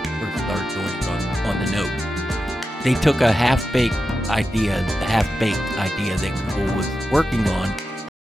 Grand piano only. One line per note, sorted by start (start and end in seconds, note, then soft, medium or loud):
0.00 0.33 A#3 medium
0.00 0.35 D4 medium
0.00 0.36 F4 medium
0.00 0.38 G4 medium
0.00 1.36 A4 loud
0.33 1.28 A#3 medium
0.33 1.29 D4 medium
0.33 1.30 F4 medium
0.38 1.31 G4 medium
0.38 1.31 A5 loud
1.30 2.25 A#3 medium
1.30 2.26 D4 medium
1.30 2.27 F4 medium
1.35 2.27 G4 medium
1.35 2.28 A4 medium
2.29 2.90 A#3 medium
2.29 2.91 D4 medium
2.29 2.91 F4 medium
2.29 2.92 G4 medium
2.29 2.92 A4 medium
2.93 3.57 A#3 medium
2.93 3.57 D4 medium
2.93 3.57 F4 medium
2.93 3.58 G4 medium
2.93 3.58 A4 loud
3.89 4.83 A#3 medium
3.89 4.84 D4 medium
3.89 4.85 D#4 medium
3.93 4.86 G4 medium
3.93 4.86 C5 medium
4.87 5.48 A#3 medium
4.87 5.49 D4 medium
4.87 5.49 D#4 medium
4.87 5.50 G4 medium
4.87 5.50 C5 loud
5.49 6.44 A#3 medium
5.49 6.45 D4 medium
5.49 6.46 D#4 medium
5.54 6.47 G4 medium
5.54 6.47 C5 loud
6.46 7.41 A#3 medium
6.46 7.42 D4 medium
6.46 7.43 D#4 medium
6.51 7.43 G4 medium
6.51 7.44 C5 medium
7.44 8.06 A#3 medium
7.44 8.07 D4 medium
7.44 8.07 D#4 medium
7.44 8.07 G4 medium
7.44 8.08 C5 loud